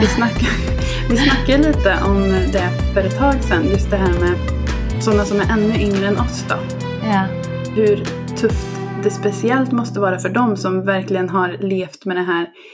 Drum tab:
CC |------------------------------------------------------------------------------------------------|------------------------------------------------------------------------------------------------|------------------------------------------------------------------------------------------------|x-----------------------------------------------------------------------------------------------|
HH |x-----------------x-----------------x-----------x-----------x-----------x-----------x-----x-----|x-----------------x-----------------x--x--x--x--x-----------x-----------------x-----------x-----|x-----------------x-----------------x---x---x---x-----------x-----------x-----------x-----x-----|x-----------------x-----------------x--x--x--x--------------x-----------------x-----------x-----|
CP |------------------------------------------------------------------------x-----------------------|------------------------------------------------x-----------------------------------------------|------------------------------------------------------------------------x-----------------------|------------------------------------------------x-----------------------------------------------|
SD |------------------r-----------------------------------------r-----------o-----------------------|------------------------------------------------o-----------------------------------------------|------------------------------------------------------------r-----------o-----------------------|------------------------------------------------o-----------------------------------------------|
BD |------------------o-----------------o-----o-----------------------------------------------------|o-----------------o-----------------o-----------------------o-----------------------------------|------------------o-----------------o-----o-----------------------------------------------------|o-----------------o-----------------o-----------------------o-----------------------------------|

CC |------------------------------------------------------------------------------------------------|x-----------------------------------------------------------------------------------------------|------------------------------------------------------------------------------------------------|
HH |x-----------------x-----------------x-----------x-----------x-----------x-----------x-----x-----|------------------------------------------------------------------------------------------------|------------------------------------------------------------------------------------------------|
CP |------------------------------------------------------------------------x-----------------------|------------------------------------------------------------------------------------------------|------------------------------------------------------------------------------------------------|
SD |------------------------------------------------------------------------o-----------------------|------------------------------------------------------------------------------------------------|------------------------------------------------------------------------------------------------|
BD |------------------------------------------------------------------------------------------------|o-----------------------------------------------------------------------------------------------|------------------------------------------------------------------------------------------------|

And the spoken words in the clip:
vi snackar, vi snackar lite om det för ett tag sedan, just det här med sådana som är ännu yngre än oss då. ja. Hur tufft det speciellt måste vara för dem som verkligen har levt med det här